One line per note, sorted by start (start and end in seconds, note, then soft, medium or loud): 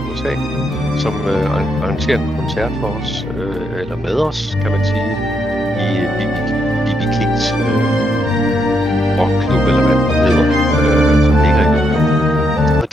0.00 0.63 C3 soft
0.00 0.66 G3 soft
0.00 0.29 A#3 soft
0.00 0.28 D#4 soft
0.00 0.68 D#4 soft
0.00 0.29 G4 soft
0.00 0.70 A#4 soft
0.00 0.29 C5 soft
0.09 0.63 C2 medium
0.09 0.63 C3 medium
0.09 0.71 D#6 medium
0.30 0.70 A#3 soft
0.30 0.70 D#4 soft
0.30 0.70 G4 soft
0.30 0.70 C5 soft
0.53 1.87 D3 medium
0.57 1.89 F#3 soft
0.62 1.91 C4 soft
0.66 1.94 A4 soft
0.70 1.25 D2 medium
0.70 1.25 D3 medium
0.70 0.90 A3 soft
0.70 0.90 D4 soft
0.70 0.90 F#4 soft
0.70 0.91 C5 soft
0.70 1.31 D6 medium
0.91 1.51 A3 soft
0.91 1.52 D4 medium
0.91 1.52 F#4 soft
0.91 1.51 C5 soft
1.32 1.87 D2 medium
1.32 1.87 D3 medium
1.32 1.73 A5 medium
1.53 1.93 A3 soft
1.53 1.93 D4 soft
1.53 1.93 F#4 medium
1.53 1.93 C5 medium
1.76 2.49 D#3 soft
1.80 2.51 G3 soft
1.85 2.54 A#3 soft
1.89 2.56 G4 soft
1.94 2.49 D#2 medium
1.94 2.49 D#3 medium
1.94 2.33 D#5 medium
2.15 2.56 G3 soft
2.15 2.56 G4 soft
2.15 2.56 A#4 soft
2.36 3.14 C3 soft
2.36 2.57 A#5 medium
2.43 3.16 A3 soft
2.48 3.11 D4 soft
2.52 3.20 F#4 soft
2.56 3.14 C2 medium
2.56 3.13 C3 medium
2.56 2.76 A3 soft
2.56 2.76 D4 soft
2.56 2.77 F#4 soft
2.56 2.77 D5 soft
2.56 2.99 A5 medium
2.77 3.20 A3 soft
2.77 3.20 D4 soft
2.77 3.20 F#4 soft
2.77 3.20 D5 soft
2.99 4.42 A#2 soft
2.99 3.21 F#5 medium
3.07 4.59 G3 soft
3.12 4.69 D4 soft
3.16 4.90 G4 soft
3.21 3.78 A#1 soft
3.21 3.77 A#2 soft
3.21 4.28 A#4 soft
3.42 4.05 G3 soft
3.42 4.05 D4 soft
3.42 3.80 G4 soft
3.42 3.80 A#4 soft
3.85 4.42 A#1 soft
3.85 4.42 A#2 soft
3.85 4.05 G4 soft
4.06 4.49 G3 soft
4.06 4.49 D4 soft
4.06 4.28 A4 soft
4.29 4.50 A#4 soft
4.49 5.08 G1 medium
4.49 5.08 G2 medium
4.49 5.77 G2 medium
4.49 4.88 D3 medium
4.49 5.08 A#3 soft
4.49 5.71 D4 medium
4.49 5.08 D4 medium
4.49 4.89 D4 medium
4.49 6.95 D5 medium
4.49 4.88 D5 medium
4.49 5.71 A#6 medium
4.60 5.64 G3 soft
4.71 5.53 D4 soft
4.81 5.43 A#4 soft
4.91 5.12 A3 medium
4.91 5.33 G4 soft
4.91 5.12 A4 medium
4.91 5.12 A5 medium
5.02 5.22 D5 soft
5.12 5.75 A#1 medium
5.12 5.75 A#2 medium
5.12 5.75 G3 medium
5.12 5.74 A#3 medium
5.12 5.74 D4 medium
5.12 5.75 G4 medium
5.12 5.75 G5 medium
5.23 6.26 D5 soft
5.44 5.77 A#4 soft
5.54 5.95 D4 soft
5.65 5.77 G3 soft
5.74 6.97 A1 medium
5.74 6.97 A2 medium
5.74 7.01 A2 medium
5.74 6.36 F#3 medium
5.74 7.63 C4 medium
5.74 6.37 C4 medium
5.74 6.36 D4 medium
5.74 6.36 F#4 medium
5.74 6.37 F#5 medium
5.74 7.01 A6 medium
5.86 6.88 C4 soft
5.97 6.78 D4 soft
6.07 6.68 A4 soft
6.17 6.57 C5 medium
6.28 6.47 D5 soft
6.37 6.98 D3 medium
6.37 6.98 C4 medium
6.37 6.99 D4 medium
6.37 6.98 D4 medium
6.37 6.99 D5 medium
6.37 7.01 A5 medium
6.49 7.50 D5 soft
6.58 7.01 C5 soft
6.69 7.01 A4 medium
6.79 7.19 D4 soft
6.90 7.01 C4 soft
6.99 7.61 A#1 medium
6.99 7.60 A#2 medium
6.99 8.26 A#2 medium
6.99 7.40 G3 medium
6.99 8.23 A#3 medium
6.99 8.22 D4 medium
6.99 7.40 G4 medium
6.99 9.44 D5 medium
6.99 7.40 G5 medium
6.99 9.20 G6 medium
7.10 8.13 A#3 soft
7.21 8.03 D4 medium
7.31 7.92 G4 medium
7.41 7.62 D4 medium
7.41 7.82 A#4 medium
7.41 7.62 D5 medium
7.41 7.62 D6 medium
7.52 7.72 D5 medium
7.61 8.24 A1 medium
7.61 8.24 A2 medium
7.61 9.47 A#3 medium
7.61 8.23 C4 medium
7.61 8.23 C5 medium
7.61 8.86 G5 medium
7.61 8.24 C6 loud
7.73 8.76 D5 medium
7.83 8.65 A#4 medium
7.93 8.55 G4 medium
8.04 8.44 D4 medium
8.14 8.34 A#3 medium
8.24 9.45 G1 medium
8.24 9.45 G2 medium
8.24 9.50 G2 medium
8.24 8.85 A#3 medium
8.24 8.85 D4 medium
8.24 8.86 A#4 medium
8.24 8.85 A#5 medium
8.35 9.36 A#3 medium
8.45 9.26 D4 medium
8.56 9.16 G4 medium
8.66 9.06 A#4 medium
8.77 8.96 D5 medium
8.86 9.26 G3 medium
8.86 9.46 A#3 medium
8.86 9.46 D4 medium
8.86 9.27 G4 medium
8.86 9.27 G5 medium
8.86 10.07 G5 medium
8.97 9.50 D5 medium
9.17 9.78 G4 medium
9.27 9.36 A#3 medium
9.27 9.49 D4 medium
9.27 9.48 A#4 medium
9.27 9.47 A#5 medium
9.37 9.57 A#3 medium
9.47 10.08 C2 medium
9.47 10.73 C3 medium
9.47 10.05 A#3 medium
9.47 10.08 A#3 medium
9.47 10.08 C4 medium
9.47 10.08 D#4 medium
9.47 10.10 C5 medium
9.47 10.05 D#5 medium
9.47 10.08 C6 medium
9.47 10.05 G6 medium
9.58 10.59 A#3 medium
9.68 10.49 D#4 medium
9.79 10.39 G4 medium
9.88 10.28 A#4 medium
9.99 10.18 D#5 medium
10.09 10.70 D#2 medium
10.09 10.72 A#3 medium
10.09 10.70 A#3 medium
10.09 10.39 D#4 medium
10.09 10.30 D#4 loud
10.09 10.30 D#5 loud
10.09 10.54 D#5 medium
10.09 10.72 G5 medium
10.09 10.17 D#6 loud
10.09 10.70 G6 medium
10.29 10.50 D4 medium
10.29 10.72 A#4 medium
10.29 10.50 D5 loud
10.29 10.37 D6 loud
10.40 10.70 D4 medium
10.40 10.72 G4 medium
10.50 10.71 C4 loud
10.50 10.72 D#4 medium
10.50 10.71 C5 medium
10.50 10.71 C6 loud
10.61 10.73 A#3 medium
10.71 11.95 D2 medium
10.71 11.96 D3 medium
10.71 11.32 A3 medium
10.71 11.31 A3 medium
10.71 11.31 C4 medium
10.71 11.32 D4 loud
10.71 11.31 C5 medium
10.71 11.31 D5 loud
10.71 11.32 D6 loud
10.71 11.31 F#6 medium
10.81 11.83 C4 soft
10.92 11.73 F#4 medium
11.12 11.52 C5 medium
11.23 11.42 F#5 medium
11.32 11.73 A3 medium
11.32 11.93 A3 medium
11.32 11.96 A3 medium
11.32 11.93 C4 medium
11.32 11.73 A4 medium
11.32 11.62 C5 medium
11.32 11.73 A5 loud
11.32 11.96 A5 medium
11.32 11.95 F#6 medium
11.43 11.96 F#5 medium
11.53 11.96 C5 medium
11.63 11.96 A4 medium
11.63 11.78 D5 medium
11.73 11.83 F#3 medium
11.73 11.96 F#4 medium
11.73 11.94 F#4 medium
11.73 11.94 F#5 medium
11.84 11.96 C4 medium
11.93 12.57 D#2 medium
11.93 12.35 D#3 medium
11.93 12.58 D#3 medium
11.93 12.57 G3 medium
11.93 12.57 A#3 medium
11.93 12.58 A#3 medium
11.93 12.36 D#4 medium
11.93 12.59 D#5 medium
11.93 12.36 D#5 medium
11.93 12.59 G6 medium
12.05 12.59 A#3 soft
12.16 12.36 A#4 medium
12.26 12.59 G4 medium
12.36 12.57 A#3 medium
12.36 12.57 A#4 medium
12.36 12.56 A#5 medium
12.47 12.59 A#5 medium
12.56 12.81 D2 medium
12.56 12.81 D3 medium
12.56 12.81 F#3 medium
12.56 12.81 A3 medium
12.56 12.81 C4 medium
12.56 12.81 A4 medium
12.56 12.81 D5 medium
12.56 12.81 A5 loud
12.56 12.81 F#6 medium
12.67 12.81 D4 soft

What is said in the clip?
USA, som øh, arrangerer en koncert for os, øh, eller med os, kan man sige, i øh, BB, BB Kings øh, rockklub, eller hvad den nu hedder, øh, som ligger i New York. Og